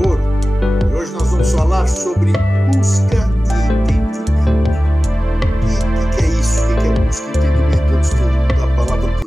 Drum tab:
HH |--x---x---x---x-|--x---x---x---x-|--x---x---x---x-|
SD |------------r---|------------r---|------------r---|
T2 |-------o--------|-------o-----o--|-------o--o-----|
BD |o---o---o---o---|o---o---o---o---|o---o---o---o---|